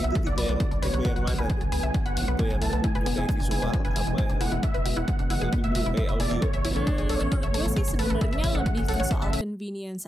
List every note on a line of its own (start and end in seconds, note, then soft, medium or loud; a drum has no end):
0.00 2.80 D3 medium
0.00 2.80 F#3 medium
0.00 8.17 B3 medium
0.00 0.15 E5 medium
0.04 0.11 B1 medium
0.04 0.10 F#5 medium
0.04 closed hi-hat soft
0.15 0.23 A4 loud
0.15 kick loud
0.15 closed hi-hat medium
0.26 0.33 B1 medium
0.26 0.48 D5 medium
0.26 0.32 F#5 loud
0.26 closed hi-hat soft
0.38 0.45 B1 loud
0.38 0.41 B4 medium
0.38 open hi-hat loud
0.49 0.56 B1 medium
0.49 0.54 B4 medium
0.49 closed hi-hat soft
0.60 0.75 D5 medium
0.60 0.68 B5 medium
0.60 kick loud
0.60 closed hi-hat medium
0.71 0.78 B1 medium
0.71 0.77 A4 medium
0.71 closed hi-hat soft
0.82 0.89 B1 loud
0.82 0.86 B4 loud
0.82 0.97 C#5 medium
0.82 open hi-hat medium
0.94 1.00 B1 medium
0.94 0.99 B4 medium
0.94 closed hi-hat soft
1.05 1.13 A4 loud
1.05 1.27 F#5 loud
1.05 kick loud
1.05 closed hi-hat medium
1.16 1.23 B1 medium
1.16 1.22 F#5 loud
1.16 closed hi-hat soft
1.27 1.34 B1 loud
1.27 1.33 C#5 medium
1.27 kick medium
1.27 open hi-hat loud
1.38 1.45 B1 medium
1.38 1.47 B4 loud
1.38 1.61 G#5 medium
1.38 closed hi-hat soft
1.50 1.58 D5 medium
1.50 kick loud
1.50 closed hi-hat medium
1.61 1.68 B1 medium
1.61 1.66 A4 medium
1.61 closed hi-hat soft
1.72 1.79 C#2 loud
1.72 1.75 B4 loud
1.72 1.94 G#5 medium
1.72 open hi-hat medium
1.83 1.90 B1 medium
1.83 1.89 E5 loud
1.83 closed hi-hat soft
1.94 2.00 F#5 medium
1.94 kick loud
1.94 closed hi-hat medium
2.06 2.12 F#1 medium
2.06 2.28 F#5 loud
2.06 2.14 B5 loud
2.06 closed hi-hat soft
2.17 2.24 A1 medium
2.17 2.22 C#5 medium
2.17 open hi-hat loud
2.28 2.35 B1 medium
2.28 2.36 B4 loud
2.39 2.47 D5 medium
2.39 2.54 G#5 medium
2.39 kick loud
2.39 closed hi-hat medium
2.50 2.57 B1 medium
2.50 2.59 F#5 medium
2.50 closed hi-hat soft
2.62 2.68 B1 loud
2.62 2.67 E5 medium
2.62 2.76 A5 medium
2.62 open hi-hat medium
2.73 2.80 B1 medium
2.73 2.78 B4 medium
2.73 closed hi-hat soft
2.84 6.39 E3 medium
2.84 6.39 G#3 medium
2.84 2.92 E4 loud
2.84 3.06 G#5 loud
2.84 kick loud
2.84 closed hi-hat medium
2.95 3.02 E1 medium
2.95 3.01 B4 loud
2.95 closed hi-hat soft
3.06 3.13 E1 medium
3.06 3.15 B3 loud
3.06 open hi-hat medium
3.18 3.24 E1 medium
3.18 3.23 E4 medium
3.18 3.40 G#5 medium
3.18 closed hi-hat soft
3.29 3.34 D4 medium
3.29 kick loud
3.29 closed hi-hat medium
3.40 3.47 E1 medium
3.40 3.45 D4 medium
3.40 closed hi-hat soft
3.51 3.58 F#1 loud
3.51 3.54 E4 loud
3.51 3.73 G#5 medium
3.51 open hi-hat medium
3.62 3.69 E1 medium
3.62 3.68 B4 medium
3.62 closed hi-hat soft
3.73 3.82 D4 loud
3.73 kick loud
3.73 closed hi-hat medium
3.85 3.92 E1 medium
3.85 3.90 B4 loud
3.85 4.07 G#5 loud
3.85 closed hi-hat soft
3.96 4.03 E1 loud
3.96 3.99 E4 medium
3.96 open hi-hat loud
4.07 4.14 E1 medium
4.07 4.13 E4 medium
4.07 closed hi-hat soft
4.18 4.26 E5 medium
4.18 4.33 G#5 medium
4.18 kick loud
4.18 closed hi-hat medium
4.29 4.36 E1 medium
4.29 4.35 D4 medium
4.29 closed hi-hat soft
4.41 4.47 E1 loud
4.41 4.44 E4 loud
4.41 4.55 F#5 medium
4.41 open hi-hat medium
4.52 4.59 E1 medium
4.52 4.57 E4 loud
4.52 closed hi-hat soft
4.63 4.71 D4 medium
4.63 4.85 E5 loud
4.63 kick loud
4.63 closed hi-hat medium
4.74 4.81 E1 medium
4.74 4.80 B4 loud
4.74 closed hi-hat soft
4.85 4.92 E1 medium
4.85 4.91 F#4 medium
4.85 open hi-hat medium
4.97 5.03 E1 medium
4.97 5.05 E4 loud
4.97 5.19 F#5 medium
4.97 closed hi-hat soft
5.08 5.16 G#4 medium
5.08 kick loud
5.08 closed hi-hat medium
5.19 5.26 E1 medium
5.19 5.25 D4 medium
5.19 closed hi-hat soft
5.30 5.37 F#1 medium
5.30 5.33 E4 loud
5.30 5.52 F#5 medium
5.30 open hi-hat medium
5.41 5.48 E1 medium
5.41 5.47 G#4 loud
5.41 closed hi-hat soft
5.52 5.58 B4 medium
5.52 kick loud
5.52 closed hi-hat medium
5.64 5.71 E1 medium
5.64 5.72 E5 loud
5.64 5.86 E5 medium
5.64 closed hi-hat soft
5.75 5.82 E1 medium
5.75 5.80 F#4 medium
5.75 open hi-hat loud
5.86 5.93 E1 medium
5.86 5.94 E4 loud
5.86 closed hi-hat soft
5.97 6.06 G#4 medium
5.97 6.12 E5 medium
5.97 kick loud
5.97 closed hi-hat medium
6.08 6.15 E1 medium
6.08 6.17 B4 medium
6.08 closed hi-hat soft
6.20 6.27 E1 loud
6.20 6.25 G#4 medium
6.20 6.35 D5 medium
6.20 open hi-hat medium
6.31 6.38 E1 medium
6.31 6.37 E4 medium
6.31 closed hi-hat soft
6.42 9.41 C#3 medium
6.42 9.41 A3 medium
6.42 6.50 A4 loud
6.42 6.64 C#5 loud
6.42 kick loud
6.42 closed hi-hat medium
6.53 6.60 A1 medium
6.53 6.59 E5 loud
6.53 closed hi-hat soft
6.64 6.71 A1 loud
6.64 6.73 E4 loud
6.64 open hi-hat medium
6.76 6.83 A1 medium
6.76 6.81 A4 medium
6.76 6.98 C#5 medium
6.76 closed hi-hat soft
6.87 6.93 G#4 medium
6.87 kick loud
6.87 closed hi-hat medium
6.98 7.05 A1 medium
6.98 7.04 G#4 medium
6.98 closed hi-hat soft
7.09 7.16 B1 loud
7.09 7.13 A4 loud
7.09 7.31 C#5 loud
7.09 open hi-hat medium
7.21 7.27 A1 medium
7.21 7.26 E5 medium
7.21 closed hi-hat soft
7.32 7.40 G#4 loud
7.32 kick loud
7.32 closed hi-hat medium
7.43 7.50 A1 medium
7.43 7.65 C#5 loud
7.43 7.49 E5 loud
7.43 closed hi-hat soft
7.54 7.61 A1 loud
7.54 7.57 A4 medium
7.54 open hi-hat loud
7.65 7.72 A1 medium
7.65 7.71 A4 medium
7.65 closed hi-hat soft
7.76 7.91 C#5 medium
7.76 7.85 A5 medium
7.76 kick loud
7.76 closed hi-hat medium
7.88 7.95 A1 medium
7.88 7.93 G#4 medium
7.88 closed hi-hat soft
7.99 8.06 A1 loud
7.99 8.02 A4 loud
7.99 8.14 B4 medium
7.99 open hi-hat medium
8.10 8.17 A1 medium
8.10 8.16 A4 loud
8.10 closed hi-hat soft
8.21 9.41 C#4 medium
8.21 8.30 G#4 loud
8.21 8.43 E5 loud
8.21 kick loud
8.21 closed hi-hat medium
8.33 8.39 A1 medium
8.33 8.38 E5 loud
8.33 closed hi-hat soft
8.44 8.50 A1 medium
8.44 8.49 B4 medium
8.44 kick medium
8.44 open hi-hat loud
8.55 8.62 A1 medium
8.55 8.63 A4 loud
8.55 8.77 F#5 medium
8.66 8.74 C#5 medium
8.66 kick loud
8.66 closed hi-hat medium
8.77 8.84 A1 medium
8.77 8.83 G#4 medium
8.77 closed hi-hat soft
8.88 8.95 B1 loud
8.88 8.92 A4 loud
8.88 9.10 F#5 medium
8.88 open hi-hat medium
9.00 9.06 A1 medium
9.00 9.05 C#5 loud
9.00 closed hi-hat soft
9.11 9.16 E5 medium
9.11 kick loud
9.11 closed hi-hat medium
9.22 9.29 A1 medium
9.22 9.41 E5 loud
9.22 9.30 A5 loud
9.22 closed hi-hat soft
9.33 9.40 A1 medium
9.33 9.39 A4 medium
9.33 open hi-hat medium